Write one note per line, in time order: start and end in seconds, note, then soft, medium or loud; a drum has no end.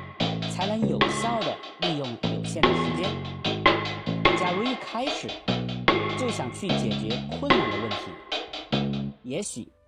0.20 0.74 A1 loud
0.20 closed hi-hat medium
0.42 closed hi-hat medium
0.61 closed hi-hat medium
0.82 1.34 C#2 medium
1.01 kick loud
1.01 cross-stick medium
1.01 closed hi-hat medium
1.22 closed hi-hat soft
1.41 closed hi-hat medium
1.63 closed hi-hat soft
1.82 closed hi-hat medium
2.04 closed hi-hat soft
2.23 2.58 A1 medium
2.23 closed hi-hat medium
2.44 closed hi-hat soft
2.63 2.99 E2 loud
2.63 kick loud
2.63 cross-stick loud
2.63 closed hi-hat medium
2.85 closed hi-hat soft
3.03 3.39 F#1 medium
3.03 closed hi-hat medium
3.25 closed hi-hat soft
3.44 3.99 G#1 loud
3.44 closed hi-hat medium
3.66 cross-stick medium
3.66 closed hi-hat medium
3.85 closed hi-hat medium
4.06 4.59 A1 medium
4.06 closed hi-hat soft
4.25 kick loud
4.25 cross-stick loud
4.25 closed hi-hat loud
4.46 closed hi-hat medium
4.66 closed hi-hat medium
4.87 closed hi-hat soft
5.07 closed hi-hat medium
5.29 closed hi-hat soft
5.48 5.83 B1 medium
5.48 closed hi-hat medium
5.69 closed hi-hat soft
5.88 6.58 G#1 loud
5.88 kick loud
5.88 cross-stick loud
5.88 closed hi-hat medium
6.09 closed hi-hat soft
6.28 closed hi-hat medium
6.69 7.32 C#2 loud
6.69 closed hi-hat medium
6.91 closed hi-hat soft
7.10 closed hi-hat medium
7.32 7.83 E2 medium
7.32 closed hi-hat soft
7.50 kick loud
7.50 cross-stick medium
7.50 closed hi-hat medium
7.71 closed hi-hat medium
7.91 closed hi-hat medium
8.32 closed hi-hat medium
8.53 closed hi-hat soft
8.72 9.07 C#2 medium
8.72 closed hi-hat medium
8.93 closed hi-hat soft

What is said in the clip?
才能有效的利用有限的时间。假如一开始就想去解决困难的问题，也许